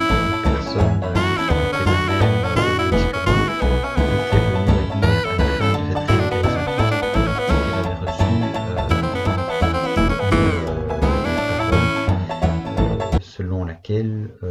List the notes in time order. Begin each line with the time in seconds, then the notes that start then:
Already playing: E4
0.09 A1 A2 C#5 E5 A5
0.32 C#5 E5 A5
0.44 C#2 E3 A3 C#4 E4 C#5 E5 A5
0.66 C#4 E4 C#5 E5 G#5, muted upright bass stroke
0.78 E2 C#5 E5 G#5
1.02 C#5 E5 B5, muted upright bass stroke
1.14 F#2 E3 A3 C#4 E4 F#4 C#5 E5 A5
1.37 C#4 E4 C#5 E5 A5, muted upright bass stroke
1.50 D2 D3 B3 D5 F#5 A5
1.72 C#4 D5 F#5 A5, muted upright bass stroke
1.85 F#2 D3 A3 D4 F#4 D5 F#5 A5
2.08 D4 E4 F#4 D5 F#5 A5, muted upright bass stroke
2.20 A2 B3 D5 F#5 A5
2.43 C#4 D5 F#5 A5, muted upright bass stroke
2.55 B2 D3 A3 D4 F#4 D5 F#5 G#5
2.78 D4 E4 F#4 D5 F#5 B5, muted upright bass stroke
2.91 E1 E2 B3 B4 E5 G#5
3.13 C#4 B4 E5 G#5
3.26 G#1 D3 G#3 B3 E4 F#4 B4 E5 G#5
3.48 B3 E4 B4 E5 G#5, muted upright bass stroke
3.60 B1 B2 B3 B4 E5 G#5
3.83 C#4 B4 E5 G#5, muted upright bass stroke
3.96 C#2 D3 G#3 B3 E4 B4 E5 G#5
4.18 B3 E4 B4 E5 G#5, muted upright bass stroke
4.30 A1 A2 C#5 E5 A5
4.54 C#5 E5 A5, muted upright bass stroke
4.67 C#2 E3 A3 C#4 E4 C#5 E5 A5
4.90 C#4 E4 C#5 E5 A5, muted upright bass stroke
5.02 E2 B4 C#5 E5 A5
5.24 A4 C#5 E5 B5, muted upright bass stroke
5.38 C#2 E3 A3 C#4 E4 B4 C#5 E5 A5
5.60 C#4 E4 A4 C#5 E5 A5, muted upright bass stroke
5.73 D2 D3 D5 F#5 A5
5.95 F#2 D5 F#5 A5
6.08 A2 D3 A3 D4 E4 F#4 D5 F#5 G#5
6.19 D4
6.31 B3 D4 F#4 D5 F#5 A5, muted upright bass stroke
6.43 B2 C#3 E4 D5 F#5 A5
6.56 D4
6.66 B3 D5 F#5 A5, muted upright bass stroke
6.79 G#2 A2 E4 D5 F#5 A5
6.91 D4
7.01 B3 D5 F#5 A5, muted upright bass stroke
7.13 A1 A2 E4 C#5 E5 A5
7.27 C#4
7.36 B3 C#5 E5 F#5, muted upright bass stroke
7.47 C#2 E3 A3 C#4 E4 C#5 E5 A5
7.71 C#5 E5 A5, muted upright bass stroke
7.84 C#2 E2 C#5 E5 A5
8.07 E2 C#5 E5 A5
8.18 F#2 E3 A3 C#4 E4 C#5 E5 A5
8.41 C#4 E4 C#5 E5 A5, muted upright bass stroke
8.54 A1 A2 C#5 E5 A5
8.77 C#2 C#5 E5 A5
8.89 E2 E3 A3 C#4 E4 C#5 E5 F#5
9.02 C4
9.12 B3 C#4 E4 C#5 E5 A5, muted upright bass stroke
9.24 E2 F#2 E4 C#5 E5 A5
9.38 C4
9.48 B3 C#5 E5 A5, muted upright bass stroke
9.60 E2 E3 A3 C#4 E4 C#5 E5 F#5
9.74 C4
9.83 B3 C#4 E4 C#5 E5 F#5, muted upright bass stroke
9.96 E1 E2 E4 B4 E5 G#5
10.09 C#4
10.18 B3 B4 E5 G#5, muted upright bass stroke
10.31 G#1 D3 E3 G#3 B3 E4 B4 E5 G#5
10.53 B3 E4 B4 E5 B5, muted upright bass stroke
10.66 G#1 B2 B4 E5 G#5
10.89 B1 B4 E5 G#5
11.02 C#2 D3 G#3 B3 C4 E4 B4 E5 G#5
11.24 B3 D4 E4 B4 E5 G#5
11.37 A1 A2 C#5 E5 A5
11.59 C#2 E4 C#5 E5 A5
11.72 E2 E3 A3 C#4 E4 C#5 E5 A5
11.95 C#4 E4 C#5 E5 A5, muted upright bass stroke
12.07 E2 F#2 C#5 E5 A5
12.29 C#5 E5 A5, muted upright bass stroke
12.42 E2 E3 A3 C#4 E4 C#5 E5 F#5
12.65 C#4 E4 C#5 E5 A5, muted upright bass stroke
12.77 A1 A2 C#5 E5 A5
13.00 C#5 E5 A5, muted upright bass stroke
13.12 C#2 E3 A3 C#4 E4 C#5 E5 F#5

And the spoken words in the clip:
une personne qui fréquentait la même église que moi était venue me dire à la fin de cette réunion charismatique qu'elle avait reçu euh, une, parole selon laquelle